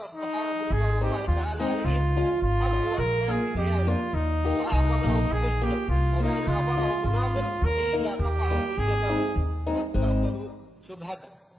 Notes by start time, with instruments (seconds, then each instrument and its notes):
0.15 trumpet D#4
0.70 upright bass G#1, trumpet G#4
1.01 steel-string acoustic guitar G#3 C4 D#4, trumpet G4
1.28 upright bass D#2, trumpet F4
1.59 steel-string acoustic guitar G#3 C4 D#4, trumpet D#4
1.84 upright bass C#2, trumpet F4
2.17 steel-string acoustic guitar G#3 C#4 F4
2.42 upright bass G#1, trumpet F4
2.72 steel-string acoustic guitar G#3 C#4 F4
2.98 upright bass A#1, trumpet A#4
3.28 steel-string acoustic guitar A#3 D4 F4, trumpet G#4
3.54 upright bass F2, trumpet G4
3.87 steel-string acoustic guitar A#3 D4 F4, trumpet F4
4.13 upright bass D#2, trumpet D#4
4.45 steel-string acoustic guitar A#3 D#4 G4
4.65 trumpet F4
4.72 upright bass C2, trumpet D#4
5.03 upright bass A#1, steel-string acoustic guitar A#3 D#4 G4
5.30 upright bass A#1, trumpet G#4
5.62 steel-string acoustic guitar A#3 C#4 F4, trumpet G4
5.88 upright bass C2, trumpet F4
6.19 steel-string acoustic guitar A#3 C#4 F4, trumpet D#4
6.47 upright bass C#2, trumpet F4
6.77 steel-string acoustic guitar G#3 C#4 F4
7.04 upright bass G#1, trumpet F4
7.36 steel-string acoustic guitar G#3 C#4 F4
7.62 upright bass D#2, trumpet A#4
7.93 steel-string acoustic guitar G#3 A#3 D#4
8.19 upright bass D#2, trumpet G4
8.51 steel-string acoustic guitar G3 A#3 D#4
8.77 upright bass G#1, trumpet G#4
9.09 steel-string acoustic guitar G#3 C4 D#4
9.36 upright bass D#2
9.66 steel-string acoustic guitar G#3 C4 D#4
9.94 upright bass G#1, steel-string acoustic guitar G#3 C4 D#4